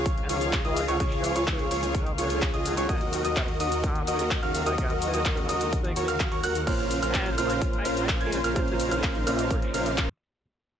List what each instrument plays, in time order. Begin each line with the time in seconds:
Already playing: detuned saw bass C#2, string section C#3 F3 G#3 F5, supersaw synth F4 G#4 C#5, grand piano C#6
0.06 kick, closed hi-hat, cabasa
0.18 closed hi-hat
0.29 detuned saw bass C#2, supersaw synth F4 G#4 C#5, grand piano C#6, open hi-hat, cabasa
0.41 closed hi-hat, cabasa
0.53 kick, clap, closed hi-hat, cabasa
0.65 detuned saw bass C#2, supersaw synth F4 G#4 D#5, grand piano D#6, closed hi-hat
0.77 open hi-hat, cabasa
0.88 detuned saw bass C#2, supersaw synth F4 G#4 C#5, grand piano C#6, closed hi-hat, cabasa
1.00 detuned saw bass C#2, string section A#3, supersaw synth F4 G#4 C#5, grand piano C#6, kick, closed hi-hat, cabasa
1.12 closed hi-hat
1.24 open hi-hat, cabasa
1.36 detuned saw bass C#2, supersaw synth F4 G#4 C#5, grand piano C#6, closed hi-hat, cabasa
1.47 kick, clap, closed hi-hat, cabasa
1.59 closed hi-hat
1.71 detuned saw bass C#2, supersaw synth F4 G#4 C#5, grand piano C#6, open hi-hat, cabasa
1.83 closed hi-hat, cabasa
1.95 kick, closed hi-hat, cabasa
2.06 closed hi-hat
2.18 detuned saw bass C#2, supersaw synth F4 G#4 C#5, grand piano C#6, open hi-hat, cabasa
2.30 closed hi-hat, cabasa
2.42 kick, clap, closed hi-hat, cabasa
2.54 detuned saw bass C#2, supersaw synth F4 G#4 D#5, grand piano D#6, closed hi-hat
2.66 open hi-hat, cabasa
2.77 detuned saw bass C#2, supersaw synth F4 G#4 C#5, grand piano C#6, closed hi-hat, cabasa
2.89 detuned saw bass D#2, string section D#3 F#3 A#3 F#4, supersaw synth F#4 A#4 D#5, grand piano D#6, kick, closed hi-hat, cabasa
3.01 closed hi-hat
3.13 open hi-hat, cabasa
3.25 detuned saw bass D#2, supersaw synth F#4 A#4 D#5, grand piano D#6, closed hi-hat, cabasa
3.36 kick, clap, closed hi-hat, cabasa
3.48 closed hi-hat
3.60 detuned saw bass D#2, supersaw synth F#4 A#4 D#5, grand piano D#6, open hi-hat, cabasa
3.72 closed hi-hat, cabasa
3.84 kick, closed hi-hat, cabasa
3.95 closed hi-hat
4.07 detuned saw bass D#2, supersaw synth F#4 A#4 D#5, grand piano D#6, open hi-hat, cabasa
4.19 closed hi-hat, cabasa
4.31 kick, clap, closed hi-hat, cabasa
4.43 detuned saw bass D#2, supersaw synth F#4 A#4 F5, grand piano F6, closed hi-hat
4.55 open hi-hat, cabasa
4.66 detuned saw bass D#2, supersaw synth F#4 A#4 D#5, grand piano D#6, closed hi-hat, cabasa
4.78 detuned saw bass D#2, string section G#3, supersaw synth F#4 A#4 D#5, grand piano D#6, kick, closed hi-hat, cabasa
4.90 closed hi-hat
5.02 open hi-hat, cabasa
5.14 detuned saw bass D#2, supersaw synth F#4 A#4 D#5, grand piano D#6, closed hi-hat, cabasa
5.25 kick, clap, closed hi-hat, cabasa
5.37 closed hi-hat
5.49 detuned saw bass D#2, supersaw synth F#4 A#4 D#5, grand piano D#6, open hi-hat, cabasa
5.61 closed hi-hat, cabasa
5.73 kick, closed hi-hat, cabasa
5.84 closed hi-hat
5.96 detuned saw bass D#2, supersaw synth F#4 A#4 C#5, grand piano C#6, open hi-hat, cabasa
6.08 detuned saw bass D#2, supersaw synth F#4 A#4 F5, grand piano F6, closed hi-hat, cabasa
6.20 kick, clap, closed hi-hat, cabasa
6.32 detuned saw bass D#2, supersaw synth F#4 A#4 C#5, grand piano C#6, closed hi-hat
6.43 detuned saw bass D#2, supersaw synth F#4 A#4 F#5, grand piano F#6, open hi-hat, cabasa
6.55 closed hi-hat, cabasa
6.66 detuned saw bass A#1, string section C#3 A#3 F4 C5, felt piano A#3 C#4 F4 C5, supersaw synth C#4 F4 A#4 C5 F5, grand piano F6, kick, closed hi-hat, crash, cabasa
6.79 closed hi-hat
6.91 open hi-hat, cabasa
7.02 detuned saw bass A#1, supersaw synth C#4 F4 A#4 C5 F5, grand piano F6, closed hi-hat, cabasa
7.14 kick, clap, closed hi-hat, cabasa
7.26 closed hi-hat
7.37 detuned saw bass A#1, felt piano A#3 C#4 F4 C5, supersaw synth C#4 F4 A#4 C5 F5, grand piano F6, open hi-hat, cabasa
7.50 closed hi-hat, cabasa
7.62 kick, closed hi-hat, cabasa
7.73 closed hi-hat
7.85 detuned saw bass A#1, supersaw synth C#4 F4 A#4 C5 F5, grand piano F6, open hi-hat, cabasa
7.97 closed hi-hat, cabasa
8.09 kick, clap, closed hi-hat, cabasa
8.21 detuned saw bass A#1, supersaw synth C#4 F4 A#4 C5 G#5, grand piano G#6, closed hi-hat
8.32 open hi-hat, cabasa
8.44 detuned saw bass A#1, supersaw synth C#4 F4 A#4 C5 F5, grand piano F6, closed hi-hat, cabasa
8.55 detuned saw bass A#1, felt piano A#3 C#4 F4 C5, supersaw synth C#4 F4 A#4 C5 F5, string section D#4, grand piano F6, kick, closed hi-hat, cabasa
8.68 closed hi-hat
8.80 open hi-hat, cabasa
8.91 detuned saw bass A#1, supersaw synth C#4 F4 A#4 C5 F5, grand piano F6, closed hi-hat, cabasa
9.03 kick, clap, closed hi-hat, cabasa
9.15 closed hi-hat
9.26 detuned saw bass A#1, felt piano A#3 C#4 F4 C5, supersaw synth C#4 F4 A#4 C5 F5, grand piano F6, open hi-hat, cabasa
9.39 closed hi-hat, cabasa
9.51 kick, closed hi-hat, cabasa
9.62 closed hi-hat
9.74 detuned saw bass A#1, supersaw synth C#4 F4 A#4 C5 F5, grand piano F6, open hi-hat, cabasa
9.86 closed hi-hat, cabasa
9.98 kick, clap, closed hi-hat, cabasa